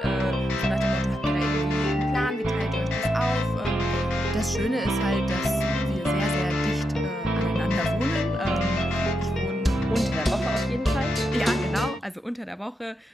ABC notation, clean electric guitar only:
X:1
M:4/4
L:1/8
Q:1/4=100
K:Cmix
V:1 name="Clean electric guitar"
B c e c d A G A- | A c e c _A c A B- | B c e c d A A B- | B c e d d e _A B- |
B c e c d A A B |]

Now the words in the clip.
Äh, so nach dem Motto, habt ihr da irgendwie einen Plan? Wie teilt ihr euch das auf? Ähm, das Schöne ist halt, dass wir sehr, sehr dicht äh, aneinander wohnen. Ähm, ich wohne Unter der Woche auf jeden Fall. ja, genau. Also unter der Woche